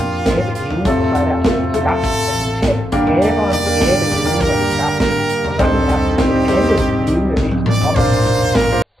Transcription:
Already playing: F2 A#2 F3 A#3 D4 F4 G4 A#4
0.26 kick, snare, closed hi-hat
0.55 F4, closed hi-hat
0.71 floor tom
0.85 F1 C3 A3 C4 F4 A4, kick, closed hi-hat
1.15 closed hi-hat, floor tom
1.44 F1 A3 C4 F4 A4, kick, snare, closed hi-hat
1.74 A3 C4 F4 A4, closed hi-hat, floor tom
1.89 floor tom
2.04 kick, closed hi-hat
2.33 A1, closed hi-hat
2.62 kick, snare, closed hi-hat
2.92 G1 G2 D3 A#3 D4 G4 A#4, kick, closed hi-hat
3.07 floor tom
3.22 D3 G3 A#3 G4 D5, closed hi-hat
3.52 D5, closed hi-hat, floor tom
3.66 A#3 D4 G4 A#4
3.81 G1, kick, snare, closed hi-hat
4.11 closed hi-hat, floor tom
4.25 A#3 D4 G4 A#4, floor tom
4.41 A#4, kick, closed hi-hat
4.70 G1, closed hi-hat
5.00 A#4, kick, snare, closed hi-hat
5.29 closed hi-hat
5.45 floor tom
5.59 C2 G2 D#3 G3 C4 D#4 G4 A4 C5, kick, closed hi-hat
5.89 closed hi-hat, floor tom
6.18 C2 C4 D#4 G4 C5, kick, snare, closed hi-hat
6.48 C4 D#4 G4 C5, closed hi-hat, floor tom
6.78 kick, closed hi-hat
7.07 C2, closed hi-hat
7.36 kick, snare
7.51 high tom
7.66 A1 D5, mid tom
7.81 floor tom
7.95 A#1 A#2 F3 A#3 D4 F4 A#4 C5 D5, kick, crash
8.26 closed hi-hat, floor tom
8.41 closed hi-hat
8.55 A#1 A#4, kick, snare, closed hi-hat
8.71 A#3 D4 F4 A#4 C5

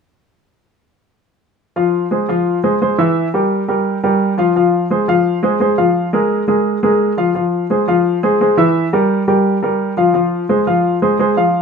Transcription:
1.76 F3 F4 F5
2.11 G#3 G#4 C5
2.29 F3 F4 F5
2.64 G#3 G#4 C5
2.82 G#3 G#4 C5
2.98 E3 E4 E5
3.34 G3 G4 A#4
3.68 G3 G4 A#4
4.03 G3 G4 A#4
4.38 F3 F4 F5
4.56 F3 F4 F5
4.91 G#3 G#4 C5
5.08 F3 F4 F5
5.43 G#3 G#4 C5
5.60 G#3 G#4 C5
5.78 F3 F4 F5
6.13 G#3 G#4 A#4
6.48 G#3 G#4 A#4
6.83 G#3 G#4 A#4
7.17 F3 F4 F5
7.35 F3 F4 F5
7.70 G#3 G#4 C5
7.88 F3 F4 F5
8.23 G#3 G#4 C5
8.41 G#3 G#4 C5
8.57 E3 E4 E5
8.93 G3 G4 A#4
9.28 G3 G4 A#4
9.63 G3 G4 A#4
9.97 F3 F4 F5
10.14 F3 F4 F5
10.49 G#3 G#4 C5
10.67 F3 F4 F5
11.02 G#3 G#4 C5
11.19 G#3 G#4 C5
11.37 F3 F4 F5

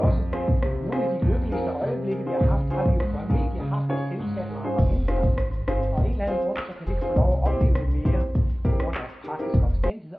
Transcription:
0.03 F2, kick
0.33 C4 F4 G#4 C5, cross-stick, closed hi-hat
0.48 kick
0.62 C3, cross-stick
0.92 C4 F4 G#4 C5, cross-stick, closed hi-hat
1.22 F2, kick
1.52 C4 F4 G#4 A#4, closed hi-hat
1.81 C3
2.11 G#4 A#4, closed hi-hat
2.26 C4 F4 G#4 C5
2.41 C#3, kick
2.70 C#4 F4 G#4 C5, closed hi-hat
2.86 kick
3.00 G#2, cross-stick
3.30 C#4 F4 G#4 A#4, kick, closed hi-hat
3.60 C#3
3.89 C#4 F4 G#4 C#5
4.19 G#2
4.49 G#4 A#4
4.64 C#4 F4 G#4 C5
4.79 F1, kick, crash, shaker
4.94 shaker
5.08 C4 F4 G#4 C5, cross-stick, closed hi-hat, shaker
5.23 G#1, kick, shaker
5.38 cross-stick, shaker
5.53 shaker
5.68 G1 C4 F4 G#4 C5, cross-stick, closed hi-hat, shaker
5.83 shaker
5.97 kick, shaker
6.12 shaker
6.27 C4 F4 G#4 C5, closed hi-hat, shaker
6.42 shaker
6.57 clap, shaker
6.71 shaker
6.86 F1 G#4 C5, closed hi-hat, shaker
7.01 C4 F4 G#4 C5, shaker
7.16 C2, kick, shaker
7.31 shaker
7.46 C4 E4 G4 C5, closed hi-hat, shaker
7.61 C2, kick, shaker
7.75 cross-stick, shaker
7.91 shaker
8.05 C4 E4 G4 C5, kick, closed hi-hat, shaker
8.20 shaker
8.35 kick, shaker
8.50 shaker
8.65 C4 E4 G4 A#4, kick, closed hi-hat, shaker
8.79 cross-stick, shaker
8.94 clap, shaker
9.09 shaker
9.24 G4 A#4, closed hi-hat, shaker
9.39 C4 E4 G4 A#4, shaker
9.54 F1, kick, shaker
9.69 shaker
9.83 C4 F4 G#4 C5, cross-stick, closed hi-hat, shaker

